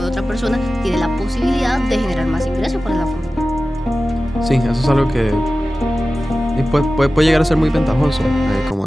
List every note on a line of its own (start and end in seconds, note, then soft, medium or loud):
0.00 3.10 F1 medium
0.00 3.13 C3 medium
0.00 3.13 G#3 medium
0.00 0.33 C4 medium
0.00 4.69 F4 medium
0.00 0.72 A#4 medium
0.20 1.19 A#3 medium
0.45 0.82 C4 medium
0.61 3.13 G#4 medium
0.93 1.12 D#4 medium
1.18 2.88 C4 medium
1.42 1.79 F4 medium
1.91 2.28 C4 medium
2.40 2.77 C4 medium
2.89 3.07 D#4 medium
3.13 7.01 D#1 medium
3.13 7.03 A#2 medium
3.37 3.74 D#4 medium
3.37 8.59 D#4 medium
3.49 7.03 G3 medium
3.86 4.23 A#3 medium
4.35 4.72 A#3 medium
4.72 7.03 G4 medium
4.84 5.02 D#4 medium
5.32 5.69 D#4 medium
5.81 6.18 A#3 medium
6.30 6.67 A#3 medium
6.79 6.97 D#4 medium
7.03 8.71 F1 medium
7.03 8.71 C3 medium
7.17 8.71 G#3 medium
7.27 7.64 F4 medium
7.52 7.97 A#3 medium
7.76 8.13 C4 medium
7.82 8.71 G#4 medium
7.94 8.71 F4 medium
8.01 8.71 C4 medium
8.25 8.62 C4 medium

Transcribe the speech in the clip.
de otra persona, tiene la posibilidad de generar más ingreso para la familia. Sí, eso es algo que y puede, puede, llegar a ser muy ventajoso. Eh, como